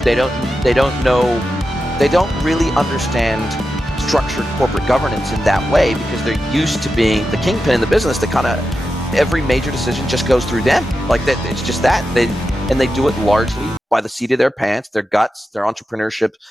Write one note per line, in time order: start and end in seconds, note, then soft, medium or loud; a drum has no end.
0.03 0.21 D2 loud
0.03 0.22 D3 medium
0.03 0.23 A3 loud
0.03 0.23 D4 loud
0.03 0.44 D5 medium
0.03 kick loud
0.03 crash medium
0.22 0.41 D2 medium
0.22 0.42 D3 medium
0.22 0.42 A3 medium
0.22 0.43 D4 loud
0.22 crash medium
0.42 0.61 D2 medium
0.42 0.61 D3 medium
0.42 0.62 A3 loud
0.42 0.62 D4 loud
0.42 0.99 F#5 medium
0.42 snare loud
0.42 crash medium
0.62 0.80 D2 medium
0.62 0.82 D3 medium
0.62 0.82 A3 medium
0.62 0.83 D4 loud
0.62 kick medium
0.62 crash medium
0.72 kick medium
0.82 1.18 D2 loud
0.82 1.02 D3 loud
0.82 1.02 A3 loud
0.82 1.03 D4 loud
0.82 kick loud
0.82 crash medium
1.02 1.20 D3 medium
1.02 1.21 A3 medium
1.02 1.22 D4 medium
1.02 kick medium
1.02 crash medium
1.21 1.40 D2 medium
1.21 1.41 D3 medium
1.21 1.42 A3 loud
1.21 1.42 D4 loud
1.21 snare loud
1.21 crash medium
1.41 1.59 F#2 loud
1.41 1.61 D3 medium
1.41 1.61 A3 medium
1.41 1.61 D4 loud
1.41 crash medium
1.61 1.79 E1 loud
1.61 1.80 E2 loud
1.61 1.80 B2 loud
1.61 1.81 E3 loud
1.61 2.23 G5 loud
1.61 kick loud
1.61 crash medium
1.81 1.99 E1 medium
1.81 1.99 E2 medium
1.81 2.00 B2 medium
1.81 2.00 E3 loud
1.81 crash medium
2.00 2.19 E1 medium
2.00 2.19 E2 loud
2.00 2.19 B2 medium
2.00 2.20 E3 loud
2.00 snare loud
2.00 crash medium
2.20 2.38 E1 medium
2.20 2.39 E2 medium
2.20 2.39 B2 medium
2.20 2.40 E3 loud
2.20 2.59 B5 loud
2.20 kick medium
2.20 crash medium
2.30 kick medium
2.40 2.58 B1 loud
2.40 2.58 E2 loud
2.40 2.59 B2 loud
2.40 2.60 E3 loud
2.40 kick loud
2.40 crash medium
2.60 2.78 B1 medium
2.60 2.79 E2 medium
2.60 2.79 B2 medium
2.60 2.80 E3 medium
2.60 3.01 B5 loud
2.60 kick medium
2.60 crash medium
2.80 2.99 E2 medium
2.80 2.98 E2 medium
2.80 2.99 B2 medium
2.80 3.00 E3 loud
2.80 snare loud
2.80 crash medium
2.99 3.18 C#2 loud
2.99 3.18 E2 medium
2.99 3.18 B2 medium
2.99 3.19 E3 loud
2.99 3.46 A5 loud
2.99 crash medium
3.19 3.37 D2 loud
3.19 3.38 D3 loud
3.19 3.39 A3 loud
3.19 3.40 D4 loud
3.19 kick loud
3.19 crash medium
3.39 3.57 D2 medium
3.39 3.57 D3 medium
3.39 3.58 A3 loud
3.39 3.60 D4 medium
3.39 crash medium
3.46 3.60 G5 loud
3.58 3.76 D2 medium
3.58 3.78 D3 medium
3.58 3.78 A3 loud
3.58 3.80 D4 loud
3.58 3.79 B5 loud
3.58 snare loud
3.58 crash medium
3.79 3.96 D2 loud
3.79 3.96 D3 medium
3.79 3.97 A3 medium
3.79 3.98 D4 loud
3.79 4.54 A5 loud
3.79 kick medium
3.79 crash medium
3.88 kick medium
3.98 4.34 D2 loud
3.98 4.16 D3 loud
3.98 4.17 A3 loud
3.98 4.18 D4 loud
3.98 kick loud
3.98 crash medium
4.18 4.36 D3 medium
4.18 4.37 A3 medium
4.18 4.38 D4 loud
4.18 kick medium
4.18 crash medium
4.37 4.55 D2 loud
4.37 4.56 D3 medium
4.37 4.57 A3 loud
4.37 4.58 D4 loud
4.37 snare loud
4.37 crash medium
4.57 4.75 F#1 medium
4.57 4.76 D3 medium
4.57 4.76 A3 medium
4.57 6.16 D4 loud
4.57 crash medium
4.77 4.95 G1 loud
4.77 4.96 G2 loud
4.77 4.96 D3 loud
4.77 4.97 G3 loud
4.77 5.35 G5 loud
4.77 kick loud
4.77 crash medium
4.96 5.15 G1 medium
4.96 5.15 G2 medium
4.96 5.16 D3 loud
4.96 5.17 G3 loud
4.96 crash medium
5.16 5.34 G1 medium
5.16 5.36 G2 loud
5.16 5.36 D3 medium
5.16 5.37 G3 loud
5.16 snare loud
5.16 crash medium
5.36 5.54 G1 loud
5.36 5.55 G2 medium
5.36 5.55 D3 loud
5.36 5.56 G3 medium
5.36 5.55 A5 loud
5.36 kick medium
5.36 crash medium
5.46 kick medium
5.56 5.74 D2 loud
5.56 5.74 G2 loud
5.56 5.75 D3 loud
5.56 5.76 G3 loud
5.56 5.76 G5 loud
5.56 kick loud
5.56 crash medium
5.75 5.94 D2 medium
5.75 5.94 G2 medium
5.75 5.95 D3 medium
5.75 5.95 G3 medium
5.75 6.21 E5 loud
5.75 kick medium
5.75 crash medium
5.95 6.14 C#2 medium
5.95 6.14 G2 loud
5.95 6.14 D3 loud
5.95 6.15 G3 loud
5.95 snare loud
5.95 crash medium
6.15 6.33 D2 loud
6.15 6.34 D3 loud
6.15 6.34 A3 loud
6.15 6.35 D4 loud
6.15 crash medium
6.26 6.35 D5 medium
6.35 6.53 D2 medium
6.35 6.54 D3 loud
6.35 6.55 A3 loud
6.35 6.56 D4 loud
6.35 6.55 D5 medium
6.35 kick loud
6.35 crash medium
6.55 6.73 D2 medium
6.55 6.73 D3 loud
6.55 6.74 A3 loud
6.55 6.75 D4 loud
6.55 7.11 E5 loud
6.55 crash medium
6.74 6.93 D2 medium
6.74 6.94 D3 medium
6.74 6.95 A3 medium
6.74 6.95 D4 medium
6.74 snare loud
6.74 crash medium
6.94 7.12 D2 medium
6.94 7.13 D3 medium
6.94 7.14 A3 medium
6.94 7.14 D4 medium
6.94 kick medium
6.94 crash medium
7.04 kick medium
7.14 7.50 E1 loud
7.14 7.34 E2 loud
7.14 7.34 B2 loud
7.14 7.35 E3 loud
7.14 7.33 D5 medium
7.14 kick loud
7.14 snare medium
7.34 7.53 E2 medium
7.34 7.54 B2 medium
7.34 7.54 E3 medium
7.34 7.71 E5 medium
7.34 mid tom medium
7.54 7.72 E1 medium
7.54 7.73 E2 medium
7.54 7.74 B2 loud
7.54 7.74 E3 loud
7.54 snare loud
7.74 7.92 E1 loud
7.74 7.92 E2 medium
7.74 7.93 B2 medium
7.74 7.93 E3 medium
7.74 snare medium
7.92 8.69 E1 medium
7.92 8.72 E2 loud
7.92 kick loud
7.92 open hi-hat medium
8.33 snare loud
8.33 open hi-hat medium
8.72 9.28 F1 medium
8.72 9.32 F2 loud
8.72 kick loud
8.72 open hi-hat medium
9.12 snare loud
9.12 open hi-hat medium
9.32 9.51 G1 loud
9.32 9.51 G2 loud
9.32 kick loud
9.52 10.27 E1 medium
9.52 10.31 E2 loud
9.52 kick loud
9.52 open hi-hat medium
9.91 snare loud
9.91 open hi-hat medium
10.31 10.87 F1 medium
10.31 10.90 F2 loud
10.31 kick loud
10.31 open hi-hat medium
10.71 snare loud
10.71 open hi-hat medium
10.91 11.09 G1 loud
10.91 11.10 G2 loud
10.91 kick loud
11.11 11.86 E1 medium
11.11 11.89 E2 loud
11.11 kick loud
11.11 crash loud
11.51 snare loud
11.51 open hi-hat medium
11.90 12.45 F1 loud
11.90 12.49 F2 loud
11.90 kick loud
11.90 open hi-hat medium
12.29 snare loud
12.29 open hi-hat medium
12.49 12.68 G1 loud
12.49 12.69 G2 loud
12.49 kick loud
12.69 13.44 E1 medium
12.69 13.48 E2 loud
12.69 kick loud
12.69 open hi-hat medium
13.08 snare loud
13.08 open hi-hat medium
13.48 13.77 A1 loud
13.48 13.77 A2 loud
13.48 kick loud
13.48 open hi-hat medium